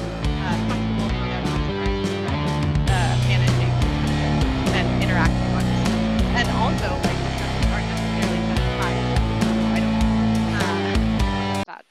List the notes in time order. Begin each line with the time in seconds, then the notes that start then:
Already playing: A1 A2
0.22 D2 D3 D4, kick, ride
0.48 A1 A2 A3, snare
0.68 snare
0.98 snare
1.08 B1 B2 B3, kick
1.43 D2 D3 D4, snare
1.56 kick
1.68 G2 G3 G4
1.86 kick
2.04 snare
2.28 D2 D3 D4, floor tom
2.47 snare
2.63 floor tom
2.75 kick
2.87 B0 B1 B2, kick, crash
3.22 ride
3.47 snare, ride
3.81 D1 D2 D3, kick, snare, ride
4.07 ride
4.41 C1 C2 C3, kick, ride
4.65 B0 B1 B2, snare, ride
5.02 ride
5.25 kick, ride
5.60 ride
5.84 A1 A2 A3, snare, ride
6.19 B0 B1 B2, kick, ride
6.44 ride
6.78 B0 B1, ride
7.03 C1 C2 C3, snare, ride
7.38 ride
7.61 A1 A2 A3, kick, ride
7.97 ride
8.22 snare, ride
8.55 B1 B2 B3, kick, ride
8.82 ride
9.15 A1 A2 A3, kick, ride
9.41 A1 A2 A3, snare, ride
9.60 snare
9.76 ride
10.01 kick, ride
10.35 ride
10.60 G2 G3 G4, snare, ride
10.95 A1 A2 A3, kick, ride
11.19 G2 G3 G4, kick, ride
11.54 ride